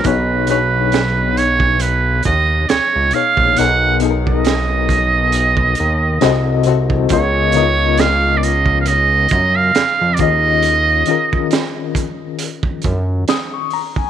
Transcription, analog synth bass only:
X:1
M:4/4
L:1/16
Q:"Swing 16ths" 1/4=68
K:Blyd
V:1 name="Analog synth bass" clef=bass
B,,,8- B,,,2 D,,2 C,, C,, z A,,, | B,,,8- B,,,2 D,,2 =C,,4 | C,,8- C,,2 F,,2 E,, E,, D,,2- | D,,2 z8 F,,2 z4 |]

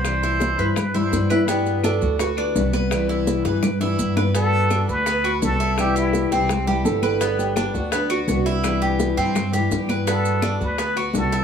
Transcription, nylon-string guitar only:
X:1
M:4/4
L:1/8
Q:1/4=168
K:G
V:1 name="Nylon-string guitar"
z6 z E | G2 A2 B4 | z8 | z8 |
z3 G3 A2- | A G2 F D4 | z8 | z8 |]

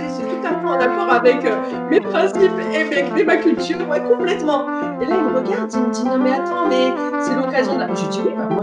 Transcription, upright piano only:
X:1
M:4/4
L:1/8
Q:1/4=195
K:Flyd
V:1 name="Upright piano"
[F,Ff] [A,Ac]2 [F,Ff]2 [A,Ac]2 [F,Ff] | [F,Ff]2 [B,Bd] [F,Ff]2 [B,Bd]2 [F,Ff]- | [F,Ff] [A,Ac]2 [F,Ff]2 [A,Ac]2 [F,Ff] | [F,Ff]2 [B,Bd] [F,Ff]2 [B,Bd]2 [F,Ff] |
z [A,Ac] [F,Ff] [A,Ac]2 [A,Ac]2 [G,Gg] | [G,Gg]2 [B,Bd] [G,Gg]2 [B,Bd]2 [F,Ff]- | [F,Ff] [A,Ac] [F,Ff] [A,Ac]2 [A,Ac]2 [G,Gg] |]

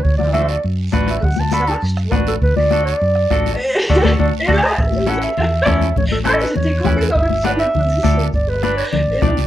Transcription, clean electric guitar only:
X:1
M:4/4
L:1/8
Q:1/4=203
K:D
V:1 name="Clean electric guitar"
z2 [DFA] z3 [DFB] z | z2 [DFA] z3 [DFB] z | z2 [DFA] z3 [DFA] z | z2 [DFA] [DFA] [DFA] z [DFA] z |
z2 [CEA] z3 [CEA] z | z2 [CEA] z3 [CEB] z | z2 [DGB] z3 [DGA] z | z2 [DGB] z3 [DGd] z |]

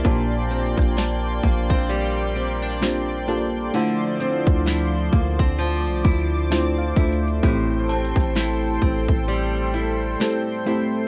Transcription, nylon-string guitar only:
X:1
M:4/4
L:1/16
Q:"Swing 16ths" 1/4=65
K:Dm
V:1 name="Nylon-string guitar"
[B,,D]2 C2 D2 B, C G,2 C D C2 D2 | [D,E]2 C2 E2 B, C F,2 E2 C2 E2 | [A,,E]2 C2 E2 C2 G,2 E2 C2 E2 |]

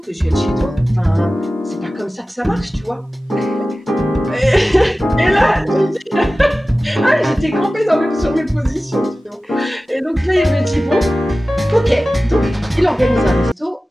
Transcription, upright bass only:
X:1
M:4/4
L:1/8
Q:"Swing" 1/4=213
K:Eb
V:1 name="Upright bass" clef=bass
z E,, G,, C, D, _C, B,, G,,- | G,, z6 z | z F, _D, C,4- C, | z4 E, D, C, B,, |
^G,, C,, ^D,, G,, B,, _D, =E, ^D,- | ^D, z3 E, =D, C, B,, | A,, =A,, B,, C, D,4 | z2 D,2 B,, C,2 z |
z8 | E,,2 G,,2 F,,2 E,,2 | B,,,2 A,,,2 E,,2 B,,,2 | A,,,2 G,,, z A,,,2 B,,,2 |]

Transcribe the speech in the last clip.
que je vienne chez toi. Enfin, c'est pas comme ça que ça marche, tu vois. Et, là, je dis... ah, j'étais campée dans sur mes positions, tu vois. Et donc là, il me dit, bon, ok, donc il organise un resto,